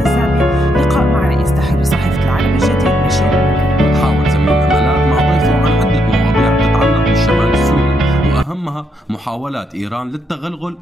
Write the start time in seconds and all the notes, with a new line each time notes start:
0.04 C#2 F3 G#3 B3 G#4 F5
0.28 C#2
0.40 F4 C#5
0.52 C#2
0.75 C#2 D4 B4
0.97 C#2 F3 G#3 B3
1.22 C#2
1.46 C#2
1.69 C#2
1.92 F#1 F#2 C#3 F#3 A3 C#4 A4
2.15 F#1 F#3 A3 C#4 A4
2.38 F#1 F#2 C#3 F#3 A3 C#4 A4
2.62 F#1 F#3 A3 C#4 D4 A4 B4
2.84 F#1 F#3 A3 C#4 F#4 A4 C#5
3.07 F#1 F#3 A3 C#4 A4
3.24 D5
3.31 F#1 F#2 C#3 F#3 A3 C#4 F#4 A4 C#5
3.55 F#1 F#3 A3 C#4 A4
3.78 D2 D3 F#3 A3 D4 A4
4.01 D2 A3 D4 A4
4.25 D2 D3 F#3 A3 D4 A4
4.47 D2 A3 D4 F#4 A4 D5
4.70 D2 F#3 A3 D4 A4 F#5
4.95 D2 A3 D4 A4
5.17 D2 D3 F#3 A3 D4 A4 F#5
5.41 A1 A3 B3 C#4 E4 B4
5.65 A3 C#4 E4 B4
5.88 A1 C#4 E4 B4
6.12 A1 A3 C#4 E4 B4
6.34 A1 C#4 E4 A4 B4
6.58 A1 A3 C#4 E4 B4
6.81 A1 C#4 E4 B4 C#5
7.06 A1 A3 C#4 E4 B4
7.29 A1 C#4 E4 F4 B4
7.52 C#2 C#3 F3 G#3 B3 C#4 F4 B4
7.76 C#2 G#3 C#4 F4 B4
7.99 C#2 C#3 F3 G#3 C#4 F4 B4
8.23 C#2 G#3 C#4 F4 B4